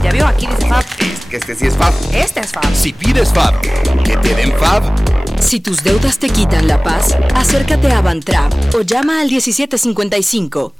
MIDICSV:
0, 0, Header, 1, 4, 480
1, 0, Start_track
1, 0, Tempo, 405405
1, 238, Time_signature, 4, 2, 24, 8
1, 10770, End_track
2, 0, Start_track
2, 0, Title_t, "Detuned saw bass"
2, 0, Program_c, 0, 39
2, 0, Note_on_c, 0, 30, 91
2, 220, Note_off_c, 0, 30, 0
2, 1918, Note_on_c, 0, 30, 99
2, 2140, Note_off_c, 0, 30, 0
2, 2398, Note_on_c, 0, 27, 98
2, 2621, Note_off_c, 0, 27, 0
2, 3118, Note_on_c, 0, 29, 93
2, 3340, Note_off_c, 0, 29, 0
2, 3598, Note_on_c, 0, 29, 103
2, 3821, Note_off_c, 0, 29, 0
2, 3839, Note_on_c, 0, 32, 93
2, 4061, Note_off_c, 0, 32, 0
2, 5519, Note_on_c, 0, 29, 99
2, 5741, Note_off_c, 0, 29, 0
2, 5759, Note_on_c, 0, 32, 99
2, 5981, Note_off_c, 0, 32, 0
2, 6238, Note_on_c, 0, 27, 96
2, 6460, Note_off_c, 0, 27, 0
2, 6958, Note_on_c, 0, 29, 96
2, 7180, Note_off_c, 0, 29, 0
2, 7438, Note_on_c, 0, 29, 101
2, 7660, Note_off_c, 0, 29, 0
2, 7678, Note_on_c, 0, 32, 97
2, 7900, Note_off_c, 0, 32, 0
2, 8637, Note_on_c, 0, 29, 97
2, 9100, Note_off_c, 0, 29, 0
2, 9118, Note_on_c, 0, 36, 95
2, 9580, Note_off_c, 0, 36, 0
2, 10077, Note_on_c, 0, 37, 97
2, 10300, Note_off_c, 0, 37, 0
2, 10770, End_track
3, 0, Start_track
3, 0, Title_t, "Wobble bass"
3, 0, Program_c, 1, 39
3, 238, Note_on_c, 1, 27, 102
3, 461, Note_off_c, 1, 27, 0
3, 479, Note_on_c, 1, 27, 101
3, 701, Note_off_c, 1, 27, 0
3, 719, Note_on_c, 1, 34, 94
3, 941, Note_off_c, 1, 34, 0
3, 2157, Note_on_c, 1, 29, 98
3, 2380, Note_off_c, 1, 29, 0
3, 4078, Note_on_c, 1, 29, 100
3, 4300, Note_off_c, 1, 29, 0
3, 4317, Note_on_c, 1, 29, 103
3, 4540, Note_off_c, 1, 29, 0
3, 4558, Note_on_c, 1, 36, 94
3, 4780, Note_off_c, 1, 36, 0
3, 4798, Note_on_c, 1, 29, 95
3, 5501, Note_off_c, 1, 29, 0
3, 5998, Note_on_c, 1, 29, 93
3, 6220, Note_off_c, 1, 29, 0
3, 7917, Note_on_c, 1, 29, 99
3, 8140, Note_off_c, 1, 29, 0
3, 8158, Note_on_c, 1, 29, 102
3, 8380, Note_off_c, 1, 29, 0
3, 8398, Note_on_c, 1, 36, 96
3, 8620, Note_off_c, 1, 36, 0
3, 9838, Note_on_c, 1, 27, 99
3, 10060, Note_off_c, 1, 27, 0
3, 10770, End_track
4, 0, Start_track
4, 0, Title_t, "Drums"
4, 127, Note_on_c, 9, 26, 88
4, 127, Note_on_c, 9, 42, 40
4, 238, Note_off_c, 9, 42, 0
4, 238, Note_on_c, 9, 36, 126
4, 238, Note_on_c, 9, 42, 84
4, 245, Note_off_c, 9, 26, 0
4, 356, Note_off_c, 9, 42, 0
4, 357, Note_off_c, 9, 36, 0
4, 478, Note_on_c, 9, 42, 57
4, 597, Note_off_c, 9, 42, 0
4, 607, Note_on_c, 9, 42, 40
4, 717, Note_off_c, 9, 42, 0
4, 717, Note_on_c, 9, 42, 85
4, 836, Note_off_c, 9, 42, 0
4, 958, Note_on_c, 9, 26, 56
4, 958, Note_on_c, 9, 42, 55
4, 1076, Note_off_c, 9, 26, 0
4, 1076, Note_off_c, 9, 42, 0
4, 1087, Note_on_c, 9, 26, 62
4, 1197, Note_on_c, 9, 38, 113
4, 1197, Note_on_c, 9, 39, 93
4, 1197, Note_on_c, 9, 42, 83
4, 1205, Note_off_c, 9, 26, 0
4, 1316, Note_off_c, 9, 38, 0
4, 1316, Note_off_c, 9, 39, 0
4, 1316, Note_off_c, 9, 42, 0
4, 1438, Note_on_c, 9, 42, 57
4, 1557, Note_off_c, 9, 42, 0
4, 1678, Note_on_c, 9, 26, 81
4, 1678, Note_on_c, 9, 42, 83
4, 1797, Note_off_c, 9, 26, 0
4, 1797, Note_off_c, 9, 42, 0
4, 2048, Note_on_c, 9, 42, 42
4, 2158, Note_off_c, 9, 42, 0
4, 2158, Note_on_c, 9, 36, 127
4, 2158, Note_on_c, 9, 42, 83
4, 2158, Note_on_c, 9, 49, 78
4, 2276, Note_off_c, 9, 36, 0
4, 2277, Note_off_c, 9, 42, 0
4, 2277, Note_off_c, 9, 49, 0
4, 2398, Note_on_c, 9, 42, 57
4, 2517, Note_off_c, 9, 42, 0
4, 2527, Note_on_c, 9, 42, 43
4, 2637, Note_off_c, 9, 42, 0
4, 2637, Note_on_c, 9, 42, 86
4, 2755, Note_off_c, 9, 42, 0
4, 2878, Note_on_c, 9, 26, 50
4, 2878, Note_on_c, 9, 42, 57
4, 2996, Note_off_c, 9, 26, 0
4, 2996, Note_off_c, 9, 42, 0
4, 3006, Note_on_c, 9, 26, 60
4, 3117, Note_on_c, 9, 38, 116
4, 3117, Note_on_c, 9, 39, 92
4, 3117, Note_on_c, 9, 42, 86
4, 3125, Note_off_c, 9, 26, 0
4, 3236, Note_off_c, 9, 38, 0
4, 3236, Note_off_c, 9, 39, 0
4, 3236, Note_off_c, 9, 42, 0
4, 3358, Note_on_c, 9, 42, 55
4, 3476, Note_off_c, 9, 42, 0
4, 3598, Note_on_c, 9, 42, 84
4, 3716, Note_off_c, 9, 42, 0
4, 3967, Note_on_c, 9, 26, 76
4, 3967, Note_on_c, 9, 42, 42
4, 4078, Note_off_c, 9, 42, 0
4, 4078, Note_on_c, 9, 36, 127
4, 4078, Note_on_c, 9, 42, 85
4, 4086, Note_off_c, 9, 26, 0
4, 4196, Note_off_c, 9, 42, 0
4, 4197, Note_off_c, 9, 36, 0
4, 4318, Note_on_c, 9, 42, 55
4, 4437, Note_off_c, 9, 42, 0
4, 4448, Note_on_c, 9, 42, 39
4, 4558, Note_off_c, 9, 42, 0
4, 4558, Note_on_c, 9, 42, 80
4, 4676, Note_off_c, 9, 42, 0
4, 4799, Note_on_c, 9, 26, 51
4, 4799, Note_on_c, 9, 42, 56
4, 4917, Note_off_c, 9, 26, 0
4, 4917, Note_off_c, 9, 42, 0
4, 5038, Note_on_c, 9, 38, 121
4, 5038, Note_on_c, 9, 39, 88
4, 5038, Note_on_c, 9, 42, 80
4, 5157, Note_off_c, 9, 38, 0
4, 5157, Note_off_c, 9, 39, 0
4, 5157, Note_off_c, 9, 42, 0
4, 5279, Note_on_c, 9, 42, 55
4, 5397, Note_off_c, 9, 42, 0
4, 5518, Note_on_c, 9, 26, 77
4, 5518, Note_on_c, 9, 42, 86
4, 5636, Note_off_c, 9, 26, 0
4, 5636, Note_off_c, 9, 42, 0
4, 5887, Note_on_c, 9, 42, 41
4, 5998, Note_off_c, 9, 42, 0
4, 5998, Note_on_c, 9, 36, 127
4, 5998, Note_on_c, 9, 42, 84
4, 6116, Note_off_c, 9, 36, 0
4, 6116, Note_off_c, 9, 42, 0
4, 6238, Note_on_c, 9, 42, 51
4, 6356, Note_off_c, 9, 42, 0
4, 6367, Note_on_c, 9, 42, 40
4, 6479, Note_off_c, 9, 42, 0
4, 6479, Note_on_c, 9, 42, 76
4, 6597, Note_off_c, 9, 42, 0
4, 6718, Note_on_c, 9, 26, 51
4, 6718, Note_on_c, 9, 42, 52
4, 6837, Note_off_c, 9, 26, 0
4, 6837, Note_off_c, 9, 42, 0
4, 6847, Note_on_c, 9, 26, 64
4, 6958, Note_on_c, 9, 38, 125
4, 6958, Note_on_c, 9, 39, 91
4, 6958, Note_on_c, 9, 42, 73
4, 6966, Note_off_c, 9, 26, 0
4, 7076, Note_off_c, 9, 38, 0
4, 7076, Note_off_c, 9, 39, 0
4, 7076, Note_off_c, 9, 42, 0
4, 7198, Note_on_c, 9, 42, 54
4, 7316, Note_off_c, 9, 42, 0
4, 7437, Note_on_c, 9, 42, 80
4, 7556, Note_off_c, 9, 42, 0
4, 7806, Note_on_c, 9, 26, 78
4, 7806, Note_on_c, 9, 42, 37
4, 7917, Note_off_c, 9, 42, 0
4, 7917, Note_on_c, 9, 36, 127
4, 7917, Note_on_c, 9, 42, 81
4, 7925, Note_off_c, 9, 26, 0
4, 8036, Note_off_c, 9, 36, 0
4, 8036, Note_off_c, 9, 42, 0
4, 8157, Note_on_c, 9, 42, 48
4, 8276, Note_off_c, 9, 42, 0
4, 8287, Note_on_c, 9, 42, 35
4, 8398, Note_off_c, 9, 42, 0
4, 8398, Note_on_c, 9, 42, 80
4, 8516, Note_off_c, 9, 42, 0
4, 8638, Note_on_c, 9, 26, 53
4, 8638, Note_on_c, 9, 42, 52
4, 8756, Note_off_c, 9, 26, 0
4, 8756, Note_off_c, 9, 42, 0
4, 8767, Note_on_c, 9, 26, 66
4, 8878, Note_on_c, 9, 38, 123
4, 8878, Note_on_c, 9, 39, 89
4, 8878, Note_on_c, 9, 42, 73
4, 8885, Note_off_c, 9, 26, 0
4, 8997, Note_off_c, 9, 38, 0
4, 8997, Note_off_c, 9, 39, 0
4, 8997, Note_off_c, 9, 42, 0
4, 9119, Note_on_c, 9, 42, 53
4, 9238, Note_off_c, 9, 42, 0
4, 9359, Note_on_c, 9, 26, 81
4, 9359, Note_on_c, 9, 42, 78
4, 9477, Note_off_c, 9, 26, 0
4, 9477, Note_off_c, 9, 42, 0
4, 9728, Note_on_c, 9, 42, 37
4, 9838, Note_on_c, 9, 36, 127
4, 9839, Note_off_c, 9, 42, 0
4, 9839, Note_on_c, 9, 42, 80
4, 9839, Note_on_c, 9, 51, 66
4, 9957, Note_off_c, 9, 36, 0
4, 9957, Note_off_c, 9, 42, 0
4, 9957, Note_off_c, 9, 51, 0
4, 10078, Note_on_c, 9, 42, 51
4, 10197, Note_off_c, 9, 42, 0
4, 10208, Note_on_c, 9, 42, 38
4, 10319, Note_off_c, 9, 42, 0
4, 10319, Note_on_c, 9, 42, 79
4, 10319, Note_on_c, 9, 51, 50
4, 10438, Note_off_c, 9, 42, 0
4, 10438, Note_off_c, 9, 51, 0
4, 10558, Note_on_c, 9, 26, 56
4, 10558, Note_on_c, 9, 42, 52
4, 10676, Note_off_c, 9, 26, 0
4, 10676, Note_off_c, 9, 42, 0
4, 10687, Note_on_c, 9, 26, 67
4, 10770, Note_off_c, 9, 26, 0
4, 10770, End_track
0, 0, End_of_file